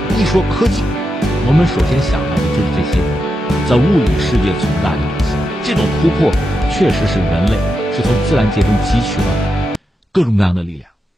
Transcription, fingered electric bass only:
0.11 G1
0.66 G1
1.24 G1
1.80 D2
2.37 D2
2.94 D2
3.50 D2
4.07 D2
4.64 D2
5.20 D2
5.76 D2
6.33 G1
6.90 G1
7.47 G1
8.04 G1
8.61 G1
9.19 G1

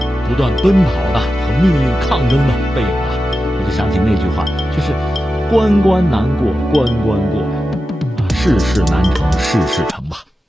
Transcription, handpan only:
0.46 F#4
0.59 A4
1.04 A3
1.16 D4
2.02 B3
2.30 A3
2.47 B3
2.59 D4
2.76 F#4
2.88 A4
3.32 F#4
3.45 D4
3.73 A3
3.90 C#4
4.01 D4
5.04 F#4
5.16 A4
5.61 A3
5.73 D4
6.59 C#4
6.87 A3
7.03 C#4
7.15 D4
7.32 F#4
7.44 C#4
8.30 A3
8.46 B3
8.59 D4
9.61 F#4
9.73 A4

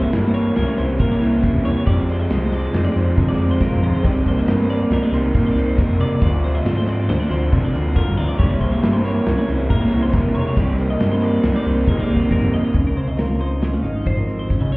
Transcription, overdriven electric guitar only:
Already playing: G3 A#3 E4
0.11 C3 G3 A#3 E4
0.54 C3 G3 A#3 E4
0.77 G3 A#3 E4
0.99 C3 G3 A#3 E4
1.20 A#3 E4
1.24 G3
1.42 C3 G3 A#3
1.46 E4
1.86 F2 C3 F3 G#3
1.90 C4
2.29 C3 F3 G#3
2.34 C4
2.73 F2 C3 F3 G#3 C4
2.95 F3 G#3 C4
3.17 C3 F3 G#3
3.21 C4
3.40 F3 G#3 C4
3.60 F2 C3 F3 G#3 C4
4.02 C3 G3 C4 D#4
4.45 C3 G3 C4 D#4
4.88 C3 G3 C4 D#4
5.12 G3 C4 D#4
5.34 C3 G3 C4 D#4
5.55 G3 C4 D#4
5.76 C3 G3 C4
5.80 D#4
6.21 D3 F3 A3 D4
6.65 D3 F3 A3 D4
7.08 D3 F3 A3
7.13 D4
7.31 F3 A3 D4
7.53 D3 F3 A3 D4
7.74 A3 D4
7.78 F3
7.96 D3 F3 A3 D4
8.38 C3 G3 A#3 E4
8.82 C3 G3 A#3 E4
9.26 C3 G3 A#3 E4
9.48 G3 A#3 E4
9.70 C3 G3 A#3 E4
9.91 G3 A#3 E4
10.14 C3 G3 A#3 E4
10.56 C3 G3 C4
10.60 D#4
11.01 C3 G3 C4 D#4
11.44 C3 G3 C4 D#4
11.66 G3 C4 D#4
11.87 C3 G3 C4 D#4
12.09 G3 C4 D#4
12.30 C3 G3 C4 D#4

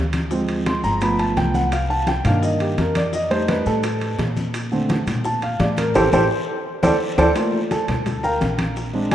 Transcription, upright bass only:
Already playing: D2
0.84 G1
1.37 C2
2.25 G2
2.78 F2
3.66 A2
4.19 A#2
5.07 A#2
5.60 A2
5.95 A1
6.12 A1
6.83 D2
7.18 D2
7.88 D2
8.41 A#1

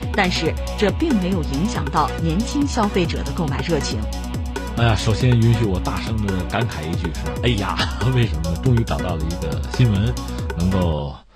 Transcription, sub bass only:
0.24 B1
0.35 B1
0.57 B1
0.67 B1
0.79 B1
1.10 B1
1.22 B1
1.43 B1
1.53 B1
1.65 B1
1.97 B1
2.08 B1
2.30 B1
2.40 B1
2.51 B1
2.83 B1
2.94 B1
3.16 B1
3.26 B1
3.38 B1
3.69 B1
3.81 B1
4.02 B1
4.12 B1
4.24 B1
4.56 B1
4.67 B1
4.89 B1
4.99 B1
5.10 B1
5.42 B1
5.53 B1
5.75 B1
5.85 B1
5.96 B1
6.28 B1
6.40 B1
7.15 B1
7.26 B1
7.48 B1
7.58 B1
7.69 B1
8.01 B1
8.12 B1
8.34 B1
8.44 B1
8.55 B1
8.87 B1
8.99 B1
9.20 B1
9.31 B1
9.42 B1
9.74 B1
9.85 B1
10.07 B1
10.17 B1
10.28 B1
10.60 B1
10.71 B1

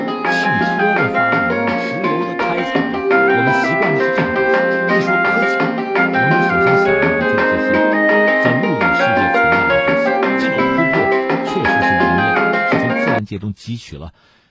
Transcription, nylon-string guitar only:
0.07 G3 C4 E4
0.24 C3 F3 G#3 C4 F4
0.60 C3 F3 G#3 C4 F4
0.78 G#3 C4 F4
0.95 C3 F3 G#3 C4 F4
1.13 G#3 C4 F4
1.32 muted nylon-string guitar stroke
1.49 G#3 C4 F4
1.67 F3 A#3 C#4 F4
2.03 F3 A#3 C#4 F4 C5
2.20 C#4 F4 C5
2.40 F3 A#3 C#4 F4 C5
2.57 C#4 F4 C5
2.75 muted nylon-string guitar stroke
2.92 C#4 F4 C5
3.10 C3 E3 A#3 C4 E4
3.45 C3 E3 A#3 C4 E4
3.63 A#3 C4 E4
3.81 C3 E3 A#3 C4 E4
3.98 A#3 C4 E4
4.17 muted nylon-string guitar stroke
4.34 A#3 C4 E4
4.52 C3 F3 G#3 C4 G4
4.88 C3 F3 G#3 C4 G4
5.06 G#3 C4 G4
5.24 C3 F3 G#3 C4 G4
5.42 G#3 C4 G4
5.60 muted nylon-string guitar stroke
5.78 G#3 C4 G4
5.95 C3 F3 G#3 C4 G4
6.31 C3 F3 G#3 C4 G4
6.49 G#3 C4 G4
6.66 C3 F3 G#3 C4 G4
6.84 G#3 C4 G4
7.02 muted nylon-string guitar stroke
7.19 G#3 C4 G4
7.37 D#3 G#3 C4 D#4 G#4
7.73 D#3 G#3 C4 D#4 G#4
7.91 C4 D#4 G#4
8.09 D#3 G#3 C4 D#4 G#4
8.27 C4 D#4 G#4
8.45 muted nylon-string guitar stroke
8.62 C4 D#4 G#4
8.80 F3 A#3 C#4 F4
9.15 F3 A#3 C#4 F4
9.33 A#3 C#4 F4
9.51 F3 A#3 C#4 F4
9.69 A#3 C#4 F4
9.87 muted nylon-string guitar stroke
10.05 A#3 C#4 F4
10.23 C3 E3 G3 C4 E4
10.58 C3 E3 G3 C4 E4
10.76 G3 C4 E4
10.93 C3 E3 G3 C4 E4
11.10 G3 C4 E4
11.29 muted nylon-string guitar stroke
11.46 G3 C4 E4
11.64 C3 F3 G#3 C4 F4
11.99 C3 F3 G#3 C4 F4
12.17 G#3 C4 F4
12.36 C3 F3 G#3 C4 F4
12.53 G#3 C4 F4
12.71 muted nylon-string guitar stroke
12.89 G#3 C4 F4
13.07 F3 A#3 C#4 F4

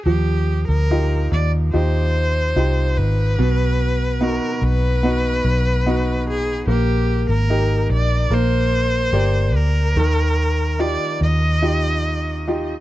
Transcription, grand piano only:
0.06 F3
0.91 D#4 F4 G4
1.73 D#4 F4 G4
2.56 D#4 F4 G4
3.39 B2
4.21 B3 D#4 F#4
5.03 B3 D#4 F#4
5.86 B3 D#4 F#4
6.68 A#3
7.50 D#4 G4 A#4
8.31 A#3
9.13 G4 A#4 D5
9.97 D#3
10.79 D#4 F4 G4
11.62 D#4 F4 G4
12.48 D#4 F4 G4

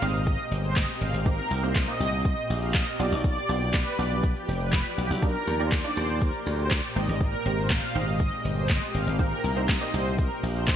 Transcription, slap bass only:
0.02 G#1
0.51 G1
1.01 G#1
1.13 G#1
1.51 C2
2.00 C2
2.50 A#1
2.99 B1
3.12 B1
3.49 B1
3.99 B1
4.48 F1
4.98 B1
5.10 B1
5.47 D#2
5.97 D#2
6.46 D2
6.96 G#1
7.08 G#1
7.45 G#1
7.95 G#1
8.45 G1
8.94 G#1
9.07 G#1
9.44 C2
9.94 C2
10.43 A#1

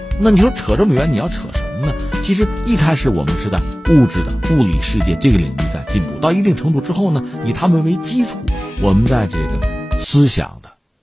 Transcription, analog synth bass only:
0.11 F#1
0.26 F#1
0.40 F#1
0.69 F#1
0.98 F#1
1.27 E1
1.56 F#1
1.84 F#1
1.99 F#1
2.13 F#1
2.42 F#1
2.56 F#1
2.71 F#1
3.00 F#1
3.29 F#1
3.58 G1
3.86 A1
4.15 A1
4.30 A1
4.44 A1
4.73 A1
4.87 A1
5.02 A1
5.31 A1
5.60 A1
5.88 A1
8.48 G#1
8.77 G#1
8.91 G#1
9.06 G#1
9.35 G#1
9.49 G#1
9.63 G#1
9.92 G#1

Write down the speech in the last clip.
那你说扯这么远，你要扯什么呢？其实一开始我们是在物质的物理世界这个领域在进步，到一定程度之后呢，以他们为基础，我们在这个。思想的、